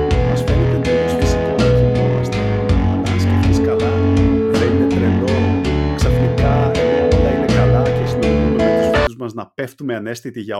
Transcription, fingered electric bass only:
0, 0, Header, 1, 2, 480
1, 0, Start_track
1, 0, Tempo, 738007
1, 69, Time_signature, 4, 2, 24, 8
1, 5898, End_track
2, 0, Start_track
2, 0, Title_t, "Fingered electric bass"
2, 0, Program_c, 0, 33
2, 67, Note_on_c, 0, 28, 89
2, 219, Note_off_c, 0, 28, 0
2, 310, Note_on_c, 0, 28, 83
2, 461, Note_off_c, 0, 28, 0
2, 550, Note_on_c, 0, 40, 72
2, 701, Note_off_c, 0, 40, 0
2, 791, Note_on_c, 0, 40, 78
2, 941, Note_off_c, 0, 40, 0
2, 1028, Note_on_c, 0, 35, 86
2, 1180, Note_off_c, 0, 35, 0
2, 1262, Note_on_c, 0, 28, 75
2, 1415, Note_off_c, 0, 28, 0
2, 1506, Note_on_c, 0, 32, 71
2, 1658, Note_off_c, 0, 32, 0
2, 1751, Note_on_c, 0, 30, 76
2, 1901, Note_off_c, 0, 30, 0
2, 1981, Note_on_c, 0, 30, 92
2, 2286, Note_off_c, 0, 30, 0
2, 2467, Note_on_c, 0, 30, 89
2, 2770, Note_off_c, 0, 30, 0
2, 2947, Note_on_c, 0, 30, 89
2, 3098, Note_off_c, 0, 30, 0
2, 3194, Note_on_c, 0, 30, 83
2, 3343, Note_off_c, 0, 30, 0
2, 3431, Note_on_c, 0, 30, 83
2, 3581, Note_off_c, 0, 30, 0
2, 3665, Note_on_c, 0, 38, 79
2, 3817, Note_off_c, 0, 38, 0
2, 3909, Note_on_c, 0, 28, 80
2, 4059, Note_off_c, 0, 28, 0
2, 4152, Note_on_c, 0, 28, 78
2, 4301, Note_off_c, 0, 28, 0
2, 4387, Note_on_c, 0, 40, 83
2, 4538, Note_off_c, 0, 40, 0
2, 4627, Note_on_c, 0, 40, 73
2, 4778, Note_off_c, 0, 40, 0
2, 4865, Note_on_c, 0, 35, 79
2, 5017, Note_off_c, 0, 35, 0
2, 5105, Note_on_c, 0, 28, 84
2, 5256, Note_off_c, 0, 28, 0
2, 5345, Note_on_c, 0, 38, 74
2, 5496, Note_off_c, 0, 38, 0
2, 5586, Note_on_c, 0, 40, 79
2, 5737, Note_off_c, 0, 40, 0
2, 5826, Note_on_c, 0, 38, 80
2, 5898, Note_off_c, 0, 38, 0
2, 5898, End_track
0, 0, End_of_file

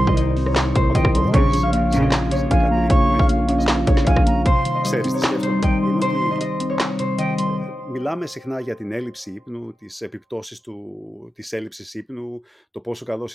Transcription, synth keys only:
0, 0, Header, 1, 2, 480
1, 0, Start_track
1, 0, Tempo, 389610
1, 1651, Time_signature, 4, 2, 24, 8
1, 14119, End_track
2, 0, Start_track
2, 0, Title_t, "Synth keys"
2, 0, Program_c, 0, 88
2, 0, Control_c, 0, 64, 127
2, 0, Note_on_c, 0, 48, 90
2, 0, Note_on_c, 0, 51, 86
2, 0, Note_on_c, 0, 55, 81
2, 0, Note_on_c, 0, 60, 90
2, 199, Note_off_c, 0, 55, 0
2, 214, Note_on_c, 0, 55, 85
2, 456, Note_off_c, 0, 60, 0
2, 456, Note_on_c, 0, 60, 94
2, 914, Note_off_c, 0, 48, 0
2, 929, Note_on_c, 0, 48, 78
2, 1149, Note_off_c, 0, 51, 0
2, 1164, Note_on_c, 0, 51, 90
2, 1397, Note_off_c, 0, 55, 0
2, 1412, Note_on_c, 0, 55, 93
2, 1647, Note_off_c, 0, 51, 0
2, 1650, Note_off_c, 0, 48, 0
2, 1651, Note_off_c, 0, 55, 0
2, 1653, Note_off_c, 0, 60, 0
2, 1654, Note_on_c, 0, 49, 89
2, 1665, Control_c, 0, 64, 0
2, 1889, Note_on_c, 0, 53, 77
2, 1901, Control_c, 0, 64, 127
2, 2123, Note_on_c, 0, 58, 84
2, 2369, Note_on_c, 0, 61, 95
2, 2834, Note_off_c, 0, 49, 0
2, 2849, Note_on_c, 0, 49, 74
2, 3074, Note_off_c, 0, 53, 0
2, 3089, Note_on_c, 0, 53, 96
2, 3315, Note_off_c, 0, 58, 0
2, 3330, Note_on_c, 0, 58, 83
2, 3552, Note_off_c, 0, 49, 0
2, 3567, Note_on_c, 0, 49, 94
2, 3570, Note_off_c, 0, 61, 0
2, 3800, Note_off_c, 0, 53, 0
2, 3815, Note_on_c, 0, 53, 75
2, 4034, Note_off_c, 0, 58, 0
2, 4049, Note_on_c, 0, 58, 79
2, 4287, Note_on_c, 0, 61, 98
2, 4749, Note_off_c, 0, 49, 0
2, 4763, Note_on_c, 0, 49, 80
2, 4986, Note_off_c, 0, 53, 0
2, 5001, Note_on_c, 0, 53, 97
2, 5237, Note_off_c, 0, 58, 0
2, 5252, Note_on_c, 0, 58, 79
2, 5486, Note_off_c, 0, 53, 0
2, 5487, Note_off_c, 0, 49, 0
2, 5489, Note_off_c, 0, 61, 0
2, 5491, Note_off_c, 0, 58, 0
2, 5495, Note_on_c, 0, 48, 88
2, 5509, Control_c, 0, 64, 0
2, 5711, Control_c, 0, 64, 127
2, 5734, Note_on_c, 0, 51, 75
2, 5966, Note_on_c, 0, 55, 78
2, 6214, Note_on_c, 0, 60, 100
2, 6666, Note_off_c, 0, 48, 0
2, 6681, Note_on_c, 0, 48, 71
2, 6918, Note_off_c, 0, 51, 0
2, 6933, Note_on_c, 0, 51, 95
2, 7157, Note_off_c, 0, 55, 0
2, 7172, Note_on_c, 0, 55, 71
2, 7404, Note_off_c, 0, 48, 0
2, 7412, Note_off_c, 0, 60, 0
2, 7419, Note_on_c, 0, 48, 79
2, 7637, Note_off_c, 0, 51, 0
2, 7652, Note_on_c, 0, 51, 77
2, 7878, Note_off_c, 0, 55, 0
2, 7893, Note_on_c, 0, 55, 80
2, 8132, Note_on_c, 0, 60, 97
2, 8599, Note_off_c, 0, 48, 0
2, 8614, Note_on_c, 0, 48, 73
2, 8837, Note_off_c, 0, 51, 0
2, 8852, Note_on_c, 0, 51, 89
2, 9074, Note_off_c, 0, 55, 0
2, 9089, Note_on_c, 0, 55, 78
2, 9330, Note_off_c, 0, 55, 0
2, 9331, Note_off_c, 0, 51, 0
2, 9331, Note_off_c, 0, 60, 0
2, 9333, Note_off_c, 0, 48, 0
2, 9346, Control_c, 0, 64, 0
2, 14119, End_track
0, 0, End_of_file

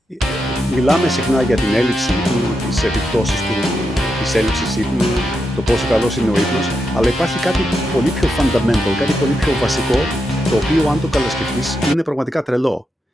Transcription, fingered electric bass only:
0, 0, Header, 1, 2, 480
1, 0, Start_track
1, 0, Key_signature, -3, "minor"
1, 0, Tempo, 681818
1, 163, Time_signature, 4, 2, 24, 8
1, 8411, End_track
2, 0, Start_track
2, 0, Title_t, "Fingered electric bass"
2, 0, Program_c, 0, 33
2, 153, Note_on_c, 0, 36, 102
2, 381, Note_off_c, 0, 36, 0
2, 399, Note_on_c, 0, 36, 74
2, 513, Note_off_c, 0, 36, 0
2, 524, Note_on_c, 0, 36, 78
2, 635, Note_off_c, 0, 36, 0
2, 641, Note_on_c, 0, 41, 88
2, 865, Note_off_c, 0, 41, 0
2, 885, Note_on_c, 0, 36, 85
2, 996, Note_off_c, 0, 36, 0
2, 1002, Note_on_c, 0, 36, 73
2, 1105, Note_off_c, 0, 36, 0
2, 1109, Note_on_c, 0, 48, 89
2, 1450, Note_off_c, 0, 48, 0
2, 1468, Note_on_c, 0, 41, 105
2, 1587, Note_off_c, 0, 41, 0
2, 1592, Note_on_c, 0, 36, 75
2, 1709, Note_off_c, 0, 36, 0
2, 1718, Note_on_c, 0, 36, 86
2, 1830, Note_off_c, 0, 36, 0
2, 1834, Note_on_c, 0, 36, 69
2, 1950, Note_off_c, 0, 36, 0
2, 1954, Note_on_c, 0, 39, 91
2, 2181, Note_off_c, 0, 39, 0
2, 2191, Note_on_c, 0, 36, 78
2, 2308, Note_off_c, 0, 36, 0
2, 2316, Note_on_c, 0, 43, 96
2, 2543, Note_off_c, 0, 43, 0
2, 2556, Note_on_c, 0, 36, 77
2, 2782, Note_off_c, 0, 36, 0
2, 2793, Note_on_c, 0, 36, 98
2, 3133, Note_off_c, 0, 36, 0
2, 3151, Note_on_c, 0, 39, 86
2, 3268, Note_off_c, 0, 39, 0
2, 3275, Note_on_c, 0, 36, 90
2, 3390, Note_off_c, 0, 36, 0
2, 3398, Note_on_c, 0, 36, 87
2, 3624, Note_off_c, 0, 36, 0
2, 3633, Note_on_c, 0, 36, 94
2, 3749, Note_off_c, 0, 36, 0
2, 3760, Note_on_c, 0, 36, 72
2, 3985, Note_off_c, 0, 36, 0
2, 3996, Note_on_c, 0, 36, 100
2, 4222, Note_off_c, 0, 36, 0
2, 4237, Note_on_c, 0, 36, 77
2, 4352, Note_off_c, 0, 36, 0
2, 4357, Note_on_c, 0, 36, 73
2, 4472, Note_off_c, 0, 36, 0
2, 4475, Note_on_c, 0, 41, 95
2, 4702, Note_off_c, 0, 41, 0
2, 4718, Note_on_c, 0, 36, 83
2, 4830, Note_off_c, 0, 36, 0
2, 4834, Note_on_c, 0, 36, 82
2, 4950, Note_off_c, 0, 36, 0
2, 4956, Note_on_c, 0, 48, 95
2, 5295, Note_off_c, 0, 48, 0
2, 5312, Note_on_c, 0, 41, 101
2, 5427, Note_off_c, 0, 41, 0
2, 5431, Note_on_c, 0, 36, 87
2, 5548, Note_off_c, 0, 36, 0
2, 5553, Note_on_c, 0, 36, 78
2, 5668, Note_off_c, 0, 36, 0
2, 5672, Note_on_c, 0, 36, 75
2, 5789, Note_off_c, 0, 36, 0
2, 5794, Note_on_c, 0, 39, 97
2, 6022, Note_off_c, 0, 39, 0
2, 6038, Note_on_c, 0, 36, 72
2, 6147, Note_off_c, 0, 36, 0
2, 6151, Note_on_c, 0, 43, 92
2, 6381, Note_off_c, 0, 43, 0
2, 6395, Note_on_c, 0, 36, 77
2, 6623, Note_off_c, 0, 36, 0
2, 6633, Note_on_c, 0, 36, 96
2, 6974, Note_off_c, 0, 36, 0
2, 6994, Note_on_c, 0, 39, 83
2, 7111, Note_off_c, 0, 39, 0
2, 7118, Note_on_c, 0, 36, 84
2, 7233, Note_off_c, 0, 36, 0
2, 7238, Note_on_c, 0, 36, 85
2, 7465, Note_off_c, 0, 36, 0
2, 7474, Note_on_c, 0, 36, 96
2, 7591, Note_off_c, 0, 36, 0
2, 7604, Note_on_c, 0, 36, 76
2, 7828, Note_off_c, 0, 36, 0
2, 7841, Note_on_c, 0, 36, 101
2, 8067, Note_off_c, 0, 36, 0
2, 8089, Note_on_c, 0, 36, 69
2, 8200, Note_off_c, 0, 36, 0
2, 8207, Note_on_c, 0, 36, 72
2, 8319, Note_off_c, 0, 36, 0
2, 8323, Note_on_c, 0, 41, 91
2, 8411, Note_off_c, 0, 41, 0
2, 8411, End_track
0, 0, End_of_file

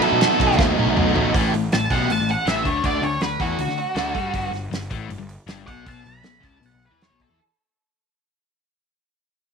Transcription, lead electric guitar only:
0, 0, Header, 1, 2, 480
1, 0, Start_track
1, 0, Tempo, 378072
1, 1690, Time_signature, 4, 2, 24, 8
1, 12108, End_track
2, 0, Start_track
2, 0, Title_t, "Lead electric guitar"
2, 0, Program_c, 0, 29
2, 40, Note_on_c, 0, 69, 81
2, 745, Note_off_c, 0, 69, 0
2, 2198, Note_on_c, 0, 81, 85
2, 2414, Note_off_c, 0, 81, 0
2, 2435, Note_on_c, 0, 78, 86
2, 2687, Note_off_c, 0, 78, 0
2, 2687, Note_on_c, 0, 81, 81
2, 2928, Note_off_c, 0, 81, 0
2, 2928, Note_on_c, 0, 78, 73
2, 3138, Note_off_c, 0, 78, 0
2, 3148, Note_on_c, 0, 76, 74
2, 3383, Note_off_c, 0, 76, 0
2, 3383, Note_on_c, 0, 73, 69
2, 3625, Note_off_c, 0, 73, 0
2, 3625, Note_on_c, 0, 74, 72
2, 3845, Note_off_c, 0, 74, 0
2, 3866, Note_on_c, 0, 73, 77
2, 4084, Note_on_c, 0, 71, 78
2, 4086, Note_off_c, 0, 73, 0
2, 4314, Note_off_c, 0, 71, 0
2, 4324, Note_on_c, 0, 66, 87
2, 5718, Note_off_c, 0, 66, 0
2, 7203, Note_on_c, 0, 78, 80
2, 7436, Note_off_c, 0, 78, 0
2, 7471, Note_on_c, 0, 81, 83
2, 7691, Note_off_c, 0, 81, 0
2, 7709, Note_on_c, 0, 83, 72
2, 8164, Note_off_c, 0, 83, 0
2, 8184, Note_on_c, 0, 81, 74
2, 8451, Note_off_c, 0, 81, 0
2, 8451, Note_on_c, 0, 78, 72
2, 8663, Note_off_c, 0, 78, 0
2, 8710, Note_on_c, 0, 71, 60
2, 8921, Note_off_c, 0, 71, 0
2, 8921, Note_on_c, 0, 73, 76
2, 9139, Note_off_c, 0, 73, 0
2, 9170, Note_on_c, 0, 69, 70
2, 9384, Note_off_c, 0, 69, 0
2, 12108, End_track
0, 0, End_of_file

